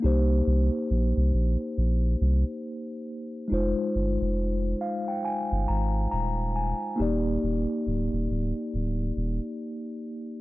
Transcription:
0.00 0.42 C2 loud
0.00 3.45 A#3 medium
0.00 3.47 D#4 medium
0.00 3.48 G4 medium
0.06 3.48 C5 medium
0.47 0.70 C2 loud
0.91 1.13 A#1 medium
1.17 1.32 C2 medium
1.34 1.57 A#1 medium
1.78 2.16 A#1 medium
2.21 2.44 C2 loud
3.48 3.74 F1 loud
3.48 6.93 G#3 medium
3.48 6.94 D#4 medium
3.48 6.95 F4 medium
3.54 6.96 C5 medium
3.95 4.18 G1 medium
4.21 4.75 F1 loud
4.81 5.06 F5 medium
5.08 5.24 G5 medium
5.25 5.65 G#5 medium
5.52 5.67 G1 medium
5.68 6.07 G#1 medium
5.68 6.09 A#5 medium
6.11 6.74 D#1 medium
6.11 6.52 A#5 medium
6.56 6.96 G#5 medium
6.96 7.38 D#1 loud
6.96 10.41 A#3 medium
6.96 10.41 D#4 medium
6.96 10.41 G4 medium
7.02 10.41 D5 medium
7.43 7.66 D#1 medium
7.87 8.09 D1 medium
8.13 8.28 D#1 medium
8.30 8.53 D1 medium
8.74 9.12 D1 medium
9.17 9.39 D#1 medium

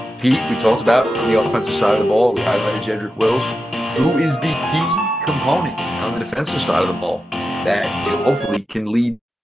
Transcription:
0.31 0.70 D#3 medium
0.31 0.71 A#3 medium
0.31 0.71 D#4 medium
0.31 0.71 G4 medium
0.87 1.02 A#4 medium
0.87 1.02 C#5 medium
1.04 1.19 F4 medium
1.04 1.20 A#4 medium
1.15 1.45 D#3 medium
1.15 1.45 A#3 medium
1.15 1.44 D#4 medium
1.15 1.44 G4 medium
1.22 1.36 F4 medium
1.22 1.39 A#4 medium
1.39 2.36 G4 medium
1.67 1.96 D#3 medium
1.67 1.96 A#3 medium
1.67 1.96 D#4 medium
1.67 1.96 G4 medium
2.37 2.76 A#2 medium
2.37 2.76 A#3 medium
2.37 2.76 D4 medium
2.37 2.76 F4 medium
3.21 3.50 A#2 medium
3.21 3.50 A#3 medium
3.21 3.50 D4 medium
3.21 3.50 F4 loud
3.73 4.02 A#2 medium
3.73 4.02 A#3 medium
3.73 4.02 D4 medium
3.73 4.01 F4 medium
3.96 4.11 A#4 medium
4.12 4.30 F5 medium
4.30 4.61 D#5 medium
4.42 4.81 F3 medium
4.42 4.82 A3 medium
4.42 4.82 C4 medium
4.42 4.82 F4 medium
4.63 4.79 G#5 medium
4.81 4.96 C#6 medium
4.98 5.96 A5 medium
5.27 5.56 F3 medium
5.27 5.56 A3 medium
5.27 5.56 C4 medium
5.27 5.56 F4 medium
5.78 6.07 F3 medium
5.78 6.07 A3 medium
5.78 6.07 C4 medium
5.78 6.07 F4 medium
6.48 6.87 F3 medium
6.48 6.87 A3 medium
6.48 6.87 C4 medium
6.48 6.88 F4 medium
7.32 7.62 F3 medium
7.32 7.61 A3 medium
7.32 7.61 C4 medium
7.32 7.61 F4 loud
7.84 8.13 F3 medium
7.84 8.13 A3 medium
7.84 8.12 C4 medium
7.84 8.12 F4 medium
8.06 8.21 G#4 medium
8.23 8.38 F5 medium
8.40 8.57 C#5 medium

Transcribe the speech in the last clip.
Pete, we talked about on the offensive side of the ball. We highlighted Jedrick Wills who is the key component on the defensive side of the ball that you know hopefully can lead